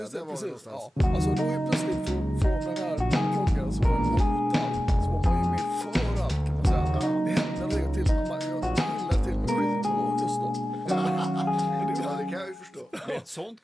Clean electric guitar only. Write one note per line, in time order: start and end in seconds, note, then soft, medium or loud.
1.03 1.34 F#4 medium
1.39 2.39 D#4 medium
2.44 2.95 D#4 medium
3.00 3.13 F#4 medium
3.16 3.46 G#4 medium
3.85 4.16 A#4 medium
4.20 5.21 G#4 medium
5.26 5.81 G#4 medium
5.81 6.62 A#4 medium
6.67 6.98 F#4 loud
7.03 8.04 D#4 medium
8.09 8.60 D#4 medium
8.63 8.78 F#4 medium
8.78 9.09 G#4 medium
9.49 9.80 A#4 loud
9.85 10.86 G#4 medium
10.91 11.42 F#4 medium
11.47 12.28 G#4 medium